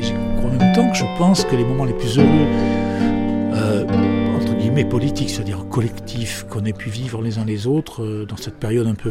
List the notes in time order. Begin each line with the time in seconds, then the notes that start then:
Already playing: G2 A#3 F4 A#4 D5
0.60 F#3 D5
1.00 C5
1.38 F#4 A4
2.18 G2 A#3 D4 G4
2.59 G4
3.00 A#3 D4
3.88 G2
3.93 A#3
3.98 D4
4.03 G4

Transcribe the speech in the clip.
je crois même tant que je pense que les moments les plus heureux euh, entre guillemets politique, c'est-à-dire collectif, qu'on ait pu vivre les uns les autres euh, dans cette période un peu